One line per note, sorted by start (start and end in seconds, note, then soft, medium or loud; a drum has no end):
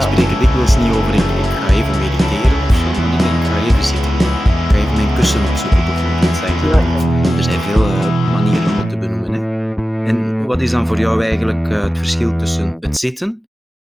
0.00 0.31 F#1 loud
0.00 0.68 C#3 medium
0.00 0.18 E3 medium
0.00 0.19 E3 medium
0.00 0.18 A3 medium
0.00 0.43 A3 medium
0.00 0.18 C#4 medium
0.00 1.20 C#4 medium
0.00 0.20 E4 medium
0.00 1.69 E4 medium
0.18 0.69 E3 medium
0.18 0.94 E3 medium
0.18 0.44 A3 medium
0.18 0.44 C#4 medium
0.18 0.43 E4 medium
0.18 snare loud
0.18 closed hi-hat medium
0.18 tambourine loud
0.43 0.65 C#2 medium
0.43 1.17 A3 medium
0.43 0.69 A3 medium
0.43 0.69 C#4 medium
0.43 0.70 E4 medium
0.43 kick medium
0.43 closed hi-hat medium
0.69 1.53 F#1 loud
0.69 1.18 C#3 medium
0.69 1.95 C#3 medium
0.69 1.19 E3 medium
0.69 1.19 A3 medium
0.69 1.20 C#4 medium
0.69 1.21 E4 medium
0.69 kick loud
0.69 closed hi-hat medium
0.93 2.20 E3 medium
0.93 closed hi-hat medium
1.18 1.70 C#3 loud
1.18 2.19 E3 loud
1.18 2.43 A3 medium
1.18 1.46 A3 loud
1.18 1.45 C#4 loud
1.18 1.45 E4 loud
1.18 snare loud
1.18 closed hi-hat loud
1.18 tambourine loud
1.44 2.20 A3 medium
1.44 1.93 C#4 medium
1.44 2.20 C#4 medium
1.44 2.22 E4 medium
1.44 closed hi-hat medium
1.69 2.32 C#2 loud
1.69 3.69 E4 medium
1.69 kick medium
1.69 closed hi-hat loud
1.94 2.70 C#4 medium
1.94 closed hi-hat medium
2.19 2.71 E3 medium
2.19 2.92 E3 medium
2.19 2.46 A3 medium
2.19 2.45 C#4 medium
2.19 2.45 E4 medium
2.19 snare loud
2.19 closed hi-hat loud
2.19 tambourine loud
2.44 2.66 C#2 loud
2.44 2.70 A3 medium
2.44 2.70 C#4 medium
2.44 2.72 E4 medium
2.44 kick medium
2.44 closed hi-hat medium
2.69 4.69 E2 medium
2.69 2.91 E2 loud
2.69 3.20 E2 loud
2.69 3.20 B2 medium
2.69 3.21 E3 loud
2.69 3.22 G#3 loud
2.69 3.22 B3 medium
2.69 3.22 E4 loud
2.69 kick loud
2.69 crash medium
2.93 4.19 E3 medium
2.93 closed hi-hat medium
2.98 3.60 E2 medium
3.20 4.70 E2 loud
3.20 3.72 B2 loud
3.20 3.48 E3 loud
3.20 4.43 G#3 medium
3.20 3.47 G#3 loud
3.20 3.46 B3 loud
3.20 3.45 E4 loud
3.20 snare loud
3.20 closed hi-hat loud
3.20 tambourine loud
3.45 4.21 E3 medium
3.45 4.22 G#3 medium
3.45 3.94 B3 medium
3.45 4.23 B3 medium
3.45 4.23 E4 medium
3.45 closed hi-hat medium
3.69 4.34 C#2 loud
3.69 4.96 E4 medium
3.69 kick loud
3.69 closed hi-hat loud
3.94 5.21 B3 medium
3.94 closed hi-hat medium
4.20 4.93 E3 medium
4.20 4.48 E3 medium
4.20 4.47 G#3 medium
4.20 4.47 B3 medium
4.20 4.46 E4 medium
4.20 snare loud
4.20 closed hi-hat loud
4.20 tambourine loud
4.43 4.67 E2 medium
4.43 5.19 G#3 medium
4.43 4.72 B3 medium
4.43 4.72 E4 medium
4.43 kick medium
4.43 closed hi-hat medium
4.48 4.71 E3 medium
4.48 4.71 G#3 medium
4.69 5.55 C#2 loud
4.69 5.97 E2 medium
4.69 5.20 E2 medium
4.69 5.21 B2 medium
4.69 5.21 E3 loud
4.69 5.21 G#3 loud
4.69 5.22 B3 loud
4.69 5.22 E4 loud
4.69 kick loud
4.69 closed hi-hat medium
4.95 6.20 E3 medium
4.95 closed hi-hat medium
5.20 5.73 E2 loud
5.20 5.73 B2 loud
5.20 5.48 E3 loud
5.20 6.46 G#3 medium
5.20 5.47 G#3 medium
5.20 5.46 B3 loud
5.20 5.45 E4 loud
5.20 snare loud
5.20 closed hi-hat loud
5.20 tambourine loud
5.44 5.95 B3 medium
5.44 6.23 B3 medium
5.44 6.24 E4 medium
5.44 closed hi-hat medium
5.49 6.21 E3 medium
5.49 6.22 G#3 medium
5.70 6.36 E2 loud
5.70 6.73 E4 medium
5.70 kick medium
5.70 closed hi-hat loud
5.96 6.73 B3 medium
5.96 closed hi-hat medium
6.21 6.73 E3 medium
6.21 6.50 E3 medium
6.21 6.49 G#3 medium
6.21 6.49 B3 medium
6.21 6.48 E4 medium
6.21 snare loud
6.21 closed hi-hat loud
6.21 tambourine loud
6.47 6.70 E2 loud
6.47 6.73 G#3 medium
6.47 6.74 G#3 medium
6.47 6.73 B3 medium
6.47 6.73 E4 medium
6.47 closed hi-hat medium
6.51 6.74 E3 medium
6.73 6.97 E2 medium
6.73 7.58 E2 medium
6.73 8.02 E2 medium
6.73 6.98 B2 medium
6.73 6.98 E3 medium
6.73 kick loud
6.73 closed hi-hat medium
7.00 7.22 E2 medium
7.00 7.23 B2 medium
7.00 closed hi-hat medium
7.23 7.47 E2 medium
7.23 7.47 B2 medium
7.23 8.53 E3 medium
7.23 snare loud
7.23 closed hi-hat medium
7.23 tambourine loud
7.50 7.74 E2 medium
7.50 7.75 B2 loud
7.50 7.75 E3 medium
7.50 8.25 G#3 medium
7.50 closed hi-hat medium
7.76 7.99 E2 medium
7.76 8.00 B2 medium
7.76 8.60 E3 loud
7.76 8.78 B3 medium
7.76 kick medium
7.76 closed hi-hat medium
8.00 8.24 E2 medium
8.00 8.24 B2 medium
8.00 8.52 E4 medium
8.00 closed hi-hat medium
8.25 8.49 E2 medium
8.25 8.49 B2 medium
8.25 8.78 G#3 medium
8.25 high tom medium
8.53 8.76 E2 medium
8.53 8.77 B2 medium
8.53 8.77 E3 medium
8.53 8.78 E4 medium
8.53 snare medium
8.67 snare medium
8.78 9.20 A2 medium
9.28 9.71 A2 medium
9.78 10.42 A2 medium
10.54 11.19 E2 medium
11.32 11.75 E2 medium
11.83 12.69 E2 medium
12.85 12.96 D2 medium